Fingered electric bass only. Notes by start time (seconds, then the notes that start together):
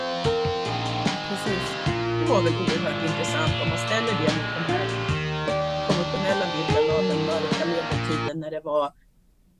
0.66 A#1
1.47 C2
1.87 A#1
2.67 G#1
3.28 A#2
4.08 A#1
4.28 A#1
4.68 A#1
5.09 D#2
5.49 D#2
5.90 D#2
7.11 G2
7.91 A#1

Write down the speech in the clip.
Precis. Det var väl oerhört intressant om man ställer det mot den här konventionella bilden av mm. den mörka medeltiden när det var